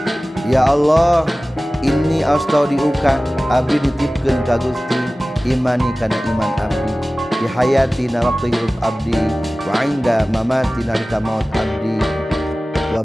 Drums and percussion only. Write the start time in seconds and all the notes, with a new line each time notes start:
0.06 snare, muted conga
0.23 closed hi-hat, high conga
0.37 closed hi-hat, muted conga, high conga, low conga
0.52 kick, closed hi-hat
0.66 kick, closed hi-hat, muted conga
0.84 closed hi-hat
0.96 kick, closed hi-hat, muted conga, high conga
1.13 closed hi-hat
1.27 snare, muted conga, high conga
1.43 closed hi-hat
1.58 closed hi-hat, low conga
1.74 kick, closed hi-hat
1.87 kick, closed hi-hat, muted conga, low conga
2.04 closed hi-hat
2.18 closed hi-hat, muted conga, high conga
2.35 closed hi-hat
2.47 snare, muted conga
2.65 closed hi-hat, high conga
2.78 closed hi-hat, high conga, low conga
2.94 kick, snare, closed hi-hat
3.08 kick, closed hi-hat, muted conga
3.25 closed hi-hat
3.38 kick, closed hi-hat, muted conga, high conga
3.54 closed hi-hat
3.69 snare, muted conga, high conga
3.83 kick, closed hi-hat
3.99 closed hi-hat, muted conga, low conga
4.15 kick, closed hi-hat
4.29 kick, closed hi-hat, low conga
4.45 closed hi-hat
4.60 closed hi-hat, muted conga, high conga
4.77 closed hi-hat
4.89 snare, muted conga
5.07 closed hi-hat, high conga
5.20 closed hi-hat, muted conga, high conga, low conga
5.35 kick, snare, closed hi-hat
5.50 kick, closed hi-hat
5.67 closed hi-hat
5.79 kick, closed hi-hat, muted conga, high conga
5.96 closed hi-hat
6.10 snare, high conga
6.26 closed hi-hat
6.41 closed hi-hat, low conga
6.58 kick, closed hi-hat
6.70 kick, closed hi-hat, muted conga, low conga
6.87 closed hi-hat
7.02 closed hi-hat, muted conga, high conga
7.19 closed hi-hat
7.31 snare, muted conga
7.48 closed hi-hat, high conga
7.61 closed hi-hat, muted conga, high conga, low conga
7.77 kick, snare, closed hi-hat
7.91 kick, closed hi-hat, muted conga
8.08 closed hi-hat
8.22 kick, closed hi-hat, muted conga, high conga
8.38 closed hi-hat
8.52 snare, muted conga, high conga
8.68 kick, closed hi-hat
8.83 closed hi-hat, muted conga, low conga
8.99 closed hi-hat
9.12 kick, closed hi-hat, muted conga, low conga
9.29 closed hi-hat
9.43 closed hi-hat, muted conga, high conga
9.60 closed hi-hat
9.72 snare, muted conga
9.91 closed hi-hat, high conga
10.04 closed hi-hat, muted conga, high conga, low conga
10.19 kick, closed hi-hat
10.34 kick, closed hi-hat, muted conga
10.51 closed hi-hat
10.64 kick, closed hi-hat, muted conga, high conga
10.80 closed hi-hat
10.95 snare, muted conga, high conga
11.10 closed hi-hat
11.25 open hi-hat, muted conga, low conga
11.41 kick, closed hi-hat
11.54 kick, snare, crash
12.01 kick, snare
12.31 kick, snare
12.75 kick, snare, crash